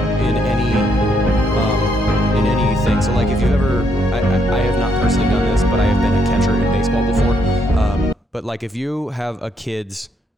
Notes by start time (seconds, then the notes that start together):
Already playing: G#1 C3 D#3 G#3 C4 D#4 G#4 C#5 D#5 F6
0.18 G#1 G#2 G#3 D#4 C5 G#5
0.73 G#1 G#2 G#3 C4, taiko
1.00 G#1 G#2 G#3 G#4
1.27 G#1 G#2 G#3 C4 C6, taiko
1.53 G#1 G#2 G#3 D#4
1.80 G#1 G#2 D#3 G#4
2.07 G#1 G#2 G#3 C4 D#5 D#6
2.34 G#1 G#2 G#3 D#4 A#5
2.61 taiko mid
2.86 G#1 G#2 G#3 C4 G#5 F6, taiko low-mid
3.15 G#1 G#2 G#3 G#4 F5, taiko low
3.29 D#5
3.41 F#1 F#2 F#3 A#3 C#4 F#4 A#4 C#5 F#5, taiko
3.68 F#1 F#2 F#3 C#4
3.94 F#1 F#2 C#3 F#4
4.21 F#1 F#2 F#3 A#3
4.48 F#1 F#2 F#3 C#4 F#5 F#6
5.02 F#1 F#2 F#3 A#3, taiko
5.28 F#1 F#2 F#3 F#4
5.55 F#1 F#2 F#3 A#3 A#5, taiko
5.82 F#1 F#2 F#3 C#4
6.09 F#1 F#2 C#3 F#4
6.36 F#1 F#2 F#3 A#3
6.63 F#1 F#2 F#3 C#4 G#5 A#5 A#6
7.16 F#1 F#2 F#3 A#3 F#5, taiko
7.43 F#1 F#2 F#3 F#4 F#5
7.57 F5
7.69 D#1 D#2 D#3 F#3 A#3 D#4 F#4 A#4 D#5 F#5, taiko
7.96 D#2 F#3 A#3